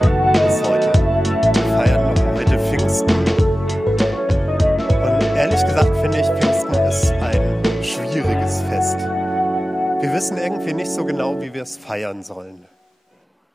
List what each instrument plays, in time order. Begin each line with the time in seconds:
Already playing: clean electric guitar B2 F#3 D#4, tonewheel organ D#3 F#3 A3 B3 A4, ambient pad F#4 B4 F#5 A5
0.03 picked electric bass F#1, clean electric guitar A3, soft synth lead F#5, kick, closed hi-hat
0.34 clean electric guitar D#4, soft synth lead D#5, snare, closed hi-hat
0.64 clean electric guitar A3, closed hi-hat
0.82 closed hi-hat
0.93 picked electric bass F#1, tonewheel organ F#3 A3 C#4 E4, ambient pad C#5 E5, kick, closed hi-hat
0.97 tonewheel organ A4, soft synth lead E5
1.25 clean electric guitar A3, closed hi-hat
1.43 picked electric bass A1, closed hi-hat
1.54 clean electric guitar E3, snare, closed hi-hat
1.86 picked electric bass A1, clean electric guitar C#4, kick, closed hi-hat
2.16 clean electric guitar C#3, kick, closed hi-hat
2.36 snare
2.46 picked electric bass G#1, clean electric guitar A3, kick, closed hi-hat
2.76 picked electric bass F#1, clean electric guitar C#4, closed hi-hat
3.07 picked electric bass F1, clean electric guitar A3, snare, closed hi-hat
3.26 snare, closed hi-hat
3.36 picked electric bass F#1, tonewheel organ F#3 C#4 E4, kalimba A4, soft synth lead A4, kick, closed hi-hat
3.41 tonewheel organ A4
3.68 clean electric guitar E3, closed hi-hat
3.86 picked electric bass G#1, kalimba B4
3.97 clean electric guitar A3, soft synth lead C#5, snare, closed hi-hat
4.17 soft synth lead C#5
4.29 picked electric bass F#1, clean electric guitar C#4, kalimba C#5, kick, closed hi-hat
4.47 soft synth lead D#5
4.59 clean electric guitar A3, kick, closed hi-hat
4.78 soft synth lead E5, snare
4.89 picked electric bass G#1, clean electric guitar C#4, kalimba B4, kick, closed hi-hat
5.19 clean electric guitar A3, kalimba A4, snare, closed hi-hat
5.50 picked electric bass F1, clean electric guitar C#4, soft synth lead F#5, closed hi-hat
5.69 closed hi-hat
5.79 picked electric bass F#1, clean electric guitar F#2, kalimba A4, soft synth lead E5, kick, closed hi-hat
6.11 clean electric guitar E3, closed hi-hat
6.29 kalimba B4
6.41 clean electric guitar A3, snare, closed hi-hat
6.72 picked electric bass F#1, clean electric guitar B3, kalimba C#5, closed hi-hat
6.90 clean electric guitar C#4
7.03 picked electric bass E1, clean electric guitar A3, kick, closed hi-hat
7.22 snare
7.33 picked electric bass A1, clean electric guitar C#4, kalimba B4, kick, closed hi-hat
7.64 clean electric guitar A3, kalimba A4, snare, closed hi-hat
7.93 clean electric guitar C#4, closed hi-hat
8.12 closed hi-hat
8.20 clean electric guitar F#2
8.24 picked electric bass F#1, clean electric guitar C#3 E3, tonewheel organ F#3 C#4 E4 A4, kalimba A4, soft synth lead F#5
8.32 clean electric guitar A3 C#4